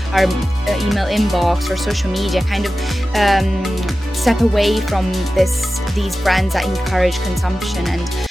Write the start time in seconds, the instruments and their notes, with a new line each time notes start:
Already playing: sub bass B1, supersaw synth B2 B3 D4 C#5, synth pluck G#3 G#4, ambient pad E4 D5 F#5 C#6, violin section G#5, synth texture B5
0.06 synth arpeggio sound E4 E5, clap
0.18 supersaw synth B2 B3 D4 A4, synth arpeggio sound F#4 F#5, closed hi-hat, open hi-hat, shaker
0.30 supersaw synth B2 B3 D4 A4, synth arpeggio sound B3 B4, closed hi-hat, shaker
0.42 supersaw synth B2 B3 D4 B4, synth arpeggio sound B3 B4, kick, closed hi-hat, shaker
0.55 supersaw synth B2 B3 D4 B4, closed hi-hat
0.67 supersaw synth B2 B3 D4 B4, closed hi-hat, open hi-hat, shaker
0.80 supersaw synth B2 B3 D4 B4, closed hi-hat, shaker
0.92 supersaw synth B2 D4 A4, synth arpeggio sound B3 B4, kick, clap, closed hi-hat, high woodblock, shaker
1.05 synth arpeggio sound D4 D5, snare
1.17 supersaw synth B3 D4 A4, closed hi-hat, open hi-hat, shaker
1.30 synth arpeggio sound F#4 F#5, closed hi-hat, shaker
1.42 sub bass B1, supersaw synth B2 C#4 D4 F#4, synth pluck D4 D5, ambient pad D5, violin section D6, kick, closed hi-hat, shaker
1.54 supersaw synth B2 C#4 D4 F#4, synth arpeggio sound E4 E5, snare
1.66 synth arpeggio sound F#4 F#5, closed hi-hat, open hi-hat, high woodblock, shaker
1.79 supersaw synth B2 C#4 D4 F#4, synth arpeggio sound B3 B4, closed hi-hat, shaker
1.91 supersaw synth B2 C#4 D4 B4, synth arpeggio sound B3 B4, kick, snare, clap, closed hi-hat, shaker
2.16 supersaw synth B2 C#4 D4 F#4, closed hi-hat, open hi-hat, shaker
2.29 supersaw synth B2 C#4 D4 F#4, closed hi-hat, shaker
2.40 supersaw synth B2 A4, synth arpeggio sound B3 B4, kick, closed hi-hat, shaker
2.54 supersaw synth B2 C#4 D4 A4, synth arpeggio sound D4 D5, snare
2.65 supersaw synth B2 C#4 D4 A4, closed hi-hat, open hi-hat, high woodblock, shaker
2.78 supersaw synth B2 C#4 D4 A4, synth arpeggio sound F#4 F#5, closed hi-hat, shaker
2.90 synth pluck B3 B4, violin section B5, kick, snare, clap, closed hi-hat, shaker
3.03 synth arpeggio sound E4 E5, high woodblock
3.15 supersaw synth B2 C#4 D4 F#4, synth arpeggio sound F#4 F#5, closed hi-hat, open hi-hat, shaker
3.28 synth arpeggio sound B3 B4, snare, closed hi-hat, shaker
3.40 supersaw synth B2 C#4 D4 F#4, synth arpeggio sound B3 B4, ambient pad B5, kick, closed hi-hat, shaker
3.53 supersaw synth B2 C#4 D4 F#4
3.65 synth pluck A3 A4, violin section A5, closed hi-hat, open hi-hat, high woodblock, shaker
3.77 supersaw synth B2 C#4 D4 F#4, closed hi-hat, shaker
3.89 supersaw synth B2 B4, synth arpeggio sound B3 B4, kick, snare, clap, closed hi-hat, shaker
4.02 synth arpeggio sound D4 D5, clap, shaker
4.14 supersaw synth B2 C#4 D4 F#4, closed hi-hat, open hi-hat, shaker
4.27 supersaw synth B2 C#4 D4 F#4, synth arpeggio sound F#4 F#5, closed hi-hat, shaker
4.39 supersaw synth C#4 D4 A4, kick, closed hi-hat, shaker
4.51 supersaw synth B2 C#4 D4 A4, synth arpeggio sound E4 E5, closed hi-hat
4.63 supersaw synth B2 C#4 D4 A4, synth arpeggio sound D4 D5, closed hi-hat, open hi-hat, shaker
4.77 supersaw synth B2 C#4 D4 A4, synth arpeggio sound B3 B4, closed hi-hat, shaker
4.88 supersaw synth B2 C#4 D4, synth arpeggio sound A3 A4, kick, snare, clap, closed hi-hat, high woodblock, shaker
5.02 synth arpeggio sound F#3 F#4, shaker
5.14 supersaw synth C#4 D4 F#4, closed hi-hat, open hi-hat, shaker
5.26 closed hi-hat, shaker
5.38 sub bass B1, supersaw synth B2 B3 D4 A4, synth pluck B3 B4, synth arpeggio sound B3 B4, ambient pad B4 F#5, violin section B5, kick, closed hi-hat, shaker
5.51 supersaw synth B2 B3 D4 A4, snare
5.63 closed hi-hat, open hi-hat, high woodblock, shaker
5.76 supersaw synth B2 B3 D4 A4, closed hi-hat, shaker
5.88 supersaw synth B2 B3, synth arpeggio sound B3 B4, kick, snare, clap, closed hi-hat, shaker
6.01 synth arpeggio sound D4 D5
6.12 supersaw synth B2 B3 D4 A4, closed hi-hat, open hi-hat, shaker
6.25 supersaw synth B2 B3 D4 A4, synth arpeggio sound F#4 F#5, closed hi-hat, shaker
6.38 supersaw synth B2 D4 B4, kick, closed hi-hat, shaker
6.50 supersaw synth B2 B3 D4 B4, synth arpeggio sound E4 E5, snare
6.62 supersaw synth B2 B3 D4 B4, synth arpeggio sound F#4 F#5, closed hi-hat, open hi-hat, high woodblock, shaker
6.75 supersaw synth B2 B3 D4 B4, synth arpeggio sound B3 B4, closed hi-hat, shaker
6.87 synth pluck F#3 F#4, synth arpeggio sound B3 B4, violin section F#5, kick, snare, clap, closed hi-hat, shaker
7.00 high woodblock
7.12 supersaw synth B2 B3 D4 A4, closed hi-hat, open hi-hat, shaker
7.24 snare, closed hi-hat, shaker
7.37 synth arpeggio sound B3 B4, kick, closed hi-hat, shaker
7.49 supersaw synth B2 B3 D4 A4, synth arpeggio sound D4 D5
7.61 synth pluck G#3 G#4, violin section G#5, closed hi-hat, open hi-hat, high woodblock, shaker
7.74 supersaw synth B2 B3 D4 A4, synth arpeggio sound F#4 F#5, closed hi-hat, shaker
7.86 supersaw synth B2 B3 D4 C#5, kick, snare, clap, closed hi-hat, shaker
7.99 synth arpeggio sound E4 E5, clap
8.11 supersaw synth B2 B3 D4 A4, synth arpeggio sound F#4 F#5, closed hi-hat, open hi-hat, shaker
8.23 shaker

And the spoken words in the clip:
our uh, email inbox or social media, kind of um, step away from this these brands that encourage consumption and